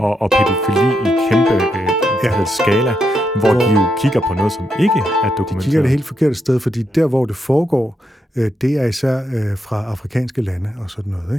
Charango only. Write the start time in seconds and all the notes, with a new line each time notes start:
0.32 E4 G4 C5 E5 G5
0.62 E4 C5 E5 G5
0.75 E4 C5 G5
0.89 E4 C5 E5 G5
1.16 E4 C5 E5 G5
1.31 E4 C5 G5
1.45 E4 A4 C5 E5 A5
1.72 E4 A4 E5 A5
1.86 E4 A4 A5
2.01 E4 A4 E5 A5
2.31 E4 A4 E5 A5
2.45 E4 A4 A5
2.59 A4 C5 F5
2.86 A4 C5 F5
3.02 C5 F5
3.15 A4 C5 F5
3.45 A4 C5 F5
3.60 C5 F5
3.75 E4 A4 C5 E5 A5
4.06 E4 A4 E5 A5
4.23 E4 A4 A5
4.37 E4 A4 E5 A5
4.70 E4 A4 E5 A5
4.88 E4 A4 A5
5.00 C5
5.05 E5
5.09 E4 A4
5.14 A5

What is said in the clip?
Og, og pædofili i kæmpe øh, ja. skala, hvor, hvor de jo kigger på noget, som ikke er dokumenteret. De kigger det helt forkerte sted, fordi der, hvor det foregår, øh, det er især øh, fra afrikanske lande og sådan noget.